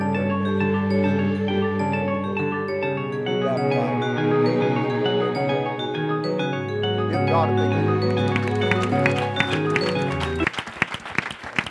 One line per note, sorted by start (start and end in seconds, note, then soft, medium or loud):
0.00 2.82 G2 medium
0.00 0.20 C#3 medium
0.00 2.79 D4 medium
0.00 2.79 A4 medium
0.00 0.25 A4 medium
0.00 0.20 D5 medium
0.00 0.20 A5 medium
0.15 0.35 C#4 medium
0.15 0.35 C#5 medium
0.15 0.34 A5 medium
0.30 0.49 C#5 medium
0.30 0.50 C#6 medium
0.35 0.56 A4 medium
0.45 0.64 G4 medium
0.60 0.79 D3 medium
0.60 0.80 A4 medium
0.60 0.79 A5 medium
0.66 0.88 A4 medium
0.74 0.94 G4 medium
0.74 0.94 A6 medium
0.90 1.09 G3 medium
0.90 1.09 C#5 loud
0.97 1.19 A4 medium
1.04 1.24 C#3 medium
1.04 1.24 G4 medium
1.04 1.24 A5 medium
1.19 1.38 C#5 medium
1.28 1.50 A4 medium
1.35 1.54 A4 medium
1.48 1.69 G3 medium
1.48 1.69 G4 medium
1.48 1.68 G5 medium
1.60 1.83 G4 medium
1.60 1.81 A4 medium
1.64 1.83 A6 medium
1.79 1.99 C#3 medium
1.79 1.98 D5 medium
1.79 1.98 A5 medium
1.91 2.12 A4 medium
1.91 2.13 C#5 medium
1.91 2.13 A5 medium
1.95 2.13 C#4 medium
2.08 2.28 C#5 loud
2.08 2.28 C#6 medium
2.22 2.43 G4 medium
2.22 2.43 A4 medium
2.37 2.58 D3 medium
2.37 2.58 A4 medium
2.37 2.57 A5 medium
2.52 2.72 G4 medium
2.52 2.74 A4 soft
2.52 2.73 A6 medium
2.68 2.87 G3 medium
2.68 2.87 C#5 medium
2.83 3.02 C#3 medium
2.83 3.02 G4 medium
2.83 3.02 A5 medium
2.97 6.38 B2 medium
2.97 6.36 D#4 medium
2.97 6.35 G#4 medium
2.97 3.20 G#4 soft
2.97 3.17 C#5 medium
3.12 3.32 G#4 medium
3.26 3.47 F#3 medium
3.26 3.47 F#4 medium
3.26 3.51 G#4 medium
3.26 3.46 F#5 medium
3.42 3.61 G#4 medium
3.42 3.62 D#6 medium
3.57 3.76 C#3 medium
3.57 3.82 G#4 medium
3.57 3.76 C#5 loud
3.57 3.77 F#5 medium
3.71 3.91 B3 medium
3.71 3.91 B4 medium
3.71 3.91 G#5 medium
3.87 4.06 C#5 medium
3.87 4.06 G#5 medium
3.92 4.13 G#4 medium
4.02 4.21 F#4 loud
4.16 4.36 D#3 medium
4.16 4.36 G#4 medium
4.16 4.36 G#5 medium
4.23 4.44 G#4 medium
4.31 4.51 G#4 medium
4.31 4.51 D#6 medium
4.46 4.65 F#3 medium
4.46 4.65 B4 loud
4.53 4.75 G#4 medium
4.61 4.80 C#3 medium
4.61 4.80 F#4 medium
4.61 4.81 G#5 medium
4.76 4.95 C#5 loud
4.84 5.06 G#4 medium
4.90 5.10 G#4 loud
5.05 5.25 F#3 medium
5.05 5.25 F#4 medium
5.05 5.25 F#5 medium
5.15 5.36 G#4 medium
5.20 5.40 G#4 medium
5.20 5.40 D#6 medium
5.35 5.55 C#3 medium
5.35 5.54 C#5 loud
5.35 5.55 F#5 medium
5.45 5.67 G#4 medium
5.45 5.69 G#5 medium
5.50 5.69 B3 medium
5.50 5.69 B4 medium
5.65 5.84 C#5 loud
5.65 5.84 G#5 medium
5.77 5.99 F#4 loud
5.77 5.99 G#4 medium
5.94 6.14 D#3 medium
5.94 6.14 G#4 medium
5.94 6.14 G#5 medium
6.08 6.30 G#4 soft
6.08 6.29 G#4 medium
6.08 6.29 D#6 medium
6.24 6.44 F#3 medium
6.24 6.43 B4 loud
6.39 6.59 C#3 medium
6.39 6.59 F#4 medium
6.39 6.59 G#5 medium
6.53 9.95 G#2 medium
6.53 9.92 B3 medium
6.53 9.92 F#4 loud
6.53 6.76 F#4 soft
6.53 6.73 C#5 loud
6.69 6.88 G#4 loud
6.83 7.03 F#3 medium
6.83 7.03 F#4 medium
6.83 7.08 F#4 medium
6.83 7.03 F#5 medium
6.98 7.18 G#4 medium
6.98 7.18 D#6 medium
7.13 7.33 C#3 medium
7.13 7.33 C#5 loud
7.13 7.33 F#5 loud
7.17 7.39 F#4 medium
7.27 7.48 B3 medium
7.27 7.47 B4 medium
7.27 7.47 G#5 medium
7.43 7.62 C#5 medium
7.43 7.63 G#5 medium
7.48 7.69 F#4 medium
7.58 7.77 C#4 medium
7.58 7.77 F#4 loud
7.72 7.92 D#3 medium
7.72 7.92 G#4 medium
7.72 7.92 G#5 medium
7.79 8.01 F#4 medium
7.88 8.07 G#4 medium
7.88 8.07 D#6 medium
8.02 8.22 F#3 medium
8.02 8.22 B4 loud
8.10 8.32 F#4 medium
8.17 8.37 C#3 medium
8.17 8.37 F#4 medium
8.17 8.36 G#5 medium
8.32 8.51 C#5 loud
8.41 8.63 F#4 medium
8.47 8.66 G#4 loud
8.61 8.81 F#3 medium
8.61 8.81 F#4 medium
8.61 8.81 F#5 medium
8.72 8.94 F#4 medium
8.72 8.96 G#4 medium
8.77 8.96 D#6 medium
8.92 9.11 C#3 medium
8.92 9.11 C#5 loud
8.92 9.11 F#5 loud
9.03 9.25 F#4 medium
9.03 9.26 B4 medium
9.03 9.26 G#5 medium
9.08 9.26 B3 medium
9.21 9.40 C#5 loud
9.21 9.41 G#5 medium
9.35 9.56 C#4 medium
9.35 9.56 F#4 medium
9.35 9.55 F#4 loud
9.51 9.71 D#3 medium
9.51 9.70 G#4 medium
9.51 9.70 G#5 medium
9.65 9.87 F#4 soft
9.65 9.85 G#4 loud
9.65 9.85 D#6 medium
9.81 10.00 F#3 medium
9.81 10.00 B4 loud
9.95 10.15 C#3 medium
9.95 10.15 F#4 medium
9.95 10.15 G#5 medium
10.10 10.44 E2 medium
10.10 10.44 D4 medium
10.10 10.44 G4 medium
10.10 10.33 G4 soft
10.10 10.30 C#5 loud
10.25 10.44 G4 medium
10.40 10.44 E3 medium
10.40 10.44 E4 medium
10.40 10.44 E5 medium